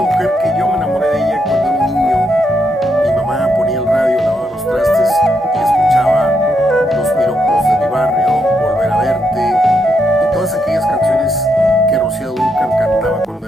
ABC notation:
X:1
M:6/8
L:1/16
Q:3/8=127
K:Emix
V:1 name="Flute"
f2 d2 e2 f4 c2 | d2 e2 g2 e2 f2 g2 | f4 e2 d4 c2 | d2 e2 g2 e4 z2 |
e8 z2 B2 | d2 e2 g2 e3/2 g/2 f2 g2 | f4 e2 d2 d2 c2 | B2 e2 d2 e2 f2 g2 |
f2 d3/2 f/2 e2 f4 c2 | d2 e2 g2 e2 f2 g2 | f4 e2 d4 c2 | d2 e2 g2 e4 z2 |
e8 z4 | a2 f2 e2 c2 B2 c2 |]